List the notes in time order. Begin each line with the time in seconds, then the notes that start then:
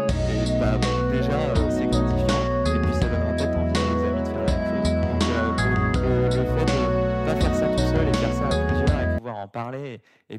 Already playing: C#5
0.09 B1 F#3 A3 B3 D#4 F#4 D#5, kick, floor tom, crash, tambourine
0.46 tambourine
0.64 B1
0.82 F#4 B4, snare, tambourine
1.21 C#5
1.55 D#4 D#5, kick, floor tom, tambourine
1.92 B1 D#4 C#5, tambourine
2.11 floor tom
2.29 F#4, snare, tambourine
2.65 D#2 G#4, tambourine
2.84 floor tom
3.02 E2 G#3 B3 E4 D#5, kick, floor tom, tambourine
3.38 tambourine
3.56 E2
3.75 F#4 B4, snare, tambourine
4.13 C#5
4.48 E4 D#5, kick, floor tom, tambourine
4.85 E2 E4, tambourine
5.03 floor tom
5.21 F#4, snare, tambourine
5.58 A1 G#4, tambourine
5.76 floor tom
5.94 B1 A3 D#4 F#4 B4, kick, floor tom, tambourine
6.31 tambourine
6.49 B1
6.68 F#4 C#5, snare, tambourine
7.41 D#4 D#5, kick, floor tom, tambourine
7.77 B1 D#4 C#5, tambourine
7.96 floor tom
8.14 F#4, snare, tambourine
8.51 D#2 G#4, tambourine
8.69 floor tom
8.87 E2 G#3 E4 D#5, kick, floor tom, tambourine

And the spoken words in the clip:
Et bah déjà euh, c'est gratifiant et puis ça donnera peut-être envie à vos amis de faire la même chose. Donc euh, le, le, le fait de pas faire ça tout seul et faire ça à plusieurs et pouvoir en parler et,